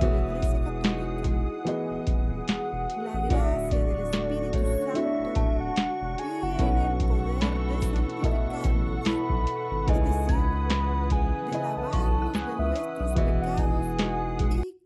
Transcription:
Already playing: nylon-string guitar B3 D#4, soft synth lead E5, synth bell B5 D#6, ambient pad D#6, downlifter
0.00 sub bass E1, felt piano E3 B3 F#4 G#4 F#5, nylon-string guitar E3 F#4, ambient pad G#4 F#5, kick, closed hi-hat
0.43 kick, closed hi-hat
0.84 nylon-string guitar G#3 D#4 F#4, snare, closed hi-hat
1.24 nylon-string guitar G#3, kick, closed hi-hat
1.65 felt piano E3 B3 F#4 G#4 D#5, closed hi-hat
1.90 sub bass D#1
2.07 sub bass D#1, kick, closed hi-hat
2.48 sub bass E1, soft synth lead F#5, snare, closed hi-hat
2.72 sub bass E1
2.90 closed hi-hat
3.14 sub bass A1
3.29 sub bass D1, felt piano D3 A3 E4 F#4 D5, nylon-string guitar D3 F#4, ambient pad D4 F#4 C#6, soft synth lead E5, kick, closed hi-hat
3.71 soft synth lead D5, kick, closed hi-hat
4.12 nylon-string guitar A3 F#4, snare, closed hi-hat
4.53 nylon-string guitar A3, soft synth lead C#5, kick, closed hi-hat
4.93 felt piano D3 A3 E4 F#4 C#5, soft synth lead E5, closed hi-hat
5.03 felt piano D5
5.19 sub bass D1
5.35 sub bass D1, synth bell A5, kick, closed hi-hat
5.60 soft synth lead F#5
5.76 sub bass E1, snare, closed hi-hat
6.01 sub bass E1
6.18 soft synth lead G#5, closed hi-hat
6.42 sub bass F#1, soft synth lead F#5
6.58 sub bass B1, felt piano B2 B3 E4 A4 C#5, nylon-string guitar B2 C#4, ambient pad A4 F#5, kick, closed hi-hat
7.00 kick, closed hi-hat
7.41 nylon-string guitar E3 A3 C#4, synth bell B5, snare, closed hi-hat
7.82 nylon-string guitar E3, kick, closed hi-hat
7.96 closed hi-hat
8.10 closed hi-hat
8.22 felt piano B2 B3 E4 A4 D#5, kick, closed hi-hat
8.32 felt piano E5
8.48 sub bass A1
8.64 sub bass A1, kick, closed hi-hat
9.05 sub bass B1, synth bell E4, soft synth lead B5, snare, closed hi-hat
9.29 sub bass B1, kick
9.47 closed hi-hat
9.71 sub bass G#1
9.87 sub bass C#2, felt piano C#3 C#4 D#4 B4 D#5, nylon-string guitar C#3 D#4, ambient pad B4 D#6, soft synth lead G#5, kick, closed hi-hat
9.95 felt piano E4
10.29 soft synth lead B5, synth bell G#6, kick, closed hi-hat
10.70 nylon-string guitar E3 B3, snare, closed hi-hat
11.10 nylon-string guitar E3, soft synth lead G#5, kick, closed hi-hat
11.51 felt piano C#3 C#4 E4 B4 D#5, closed hi-hat
11.77 sub bass B1, soft synth lead A5
11.93 sub bass B1, synth bell C#6, kick, closed hi-hat
12.22 synth bell F#6
12.34 sub bass C#2, soft synth lead G#5, snare, closed hi-hat
12.59 sub bass C#2, soft synth lead E5
12.76 closed hi-hat
13.00 sub bass B1
13.15 sub bass E1, felt piano E3 B3 F#4 G#4 D#5, nylon-string guitar E3 F#4, ambient pad G#4 F#5, soft synth lead E5, kick, closed hi-hat
13.41 soft synth lead F#5
13.57 soft synth lead G#5, kick, closed hi-hat
13.99 nylon-string guitar G#3 D#4 F#4, snare, closed hi-hat
14.39 nylon-string guitar G#3, kick, closed hi-hat

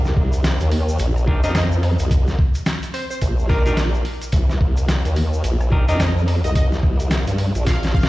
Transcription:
Already playing: wobble bass C2, clean electric guitar D4 D#4 G4 A#4
0.05 snare, shaker
0.17 wobble bass C2, kick
0.33 closed hi-hat, shaker
0.44 snare, closed hi-hat, shaker
0.60 wobble bass D#2, closed hi-hat, shaker
0.71 open hi-hat
0.89 shaker
0.99 wobble bass A#1, closed hi-hat, shaker
1.16 cross-stick, shaker
1.27 clean electric guitar D4 D#4 G4 A#4, kick
1.44 wobble bass F2, clean electric guitar D4 D#4 G4 A#4, digital synth lead D#5, closed hi-hat, shaker
1.55 digital synth lead D#5, snare, closed hi-hat, shaker
1.72 shaker
1.83 cross-stick, open hi-hat
1.99 wobble bass C2, closed hi-hat, shaker
2.11 kick, closed hi-hat, shaker
2.28 snare, shaker
2.39 kick
2.55 closed hi-hat, shaker
2.66 snare, closed hi-hat, shaker
2.83 closed hi-hat, shaker
2.94 digital synth lead C5, open hi-hat
3.10 digital synth lead C5, shaker
3.22 wobble bass A#1, kick, closed hi-hat, shaker
3.39 shaker
3.49 clean electric guitar D4 D#4 G4 A#4, digital synth lead A#4, kick, cross-stick
3.66 clean electric guitar D4 D#4 G4 A#4, closed hi-hat, shaker
3.77 snare, closed hi-hat, shaker
3.94 shaker
4.05 open hi-hat
4.22 closed hi-hat, shaker
4.32 wobble bass C2, kick, closed hi-hat, shaker
4.49 snare, shaker
4.61 wobble bass C2, kick
4.77 closed hi-hat, shaker
4.88 snare, closed hi-hat, shaker
5.05 wobble bass D#2, closed hi-hat, shaker
5.16 open hi-hat
5.33 shaker
5.44 wobble bass A#1, closed hi-hat, shaker
5.60 cross-stick, shaker
5.72 clean electric guitar D4 D#4 G4 A#4, kick
5.88 wobble bass F2, clean electric guitar D4 D#4 G4 A#4, digital synth lead D#5, closed hi-hat, shaker
6.00 digital synth lead D#5, snare, closed hi-hat, shaker
6.18 shaker
6.28 cross-stick, open hi-hat
6.44 wobble bass C2, digital synth lead D#5, closed hi-hat, shaker
6.55 digital synth lead D#5, kick, closed hi-hat, shaker
6.72 snare, shaker
6.83 wobble bass C2, kick
7.00 closed hi-hat, shaker
7.11 snare, closed hi-hat, shaker
7.27 wobble bass G2, closed hi-hat, shaker
7.38 open hi-hat
7.55 wobble bass A#1, closed hi-hat, shaker
7.66 digital synth lead F5, kick, snare, closed hi-hat, shaker
7.83 snare, closed hi-hat, shaker
7.94 digital synth lead F5, kick
8.03 snare

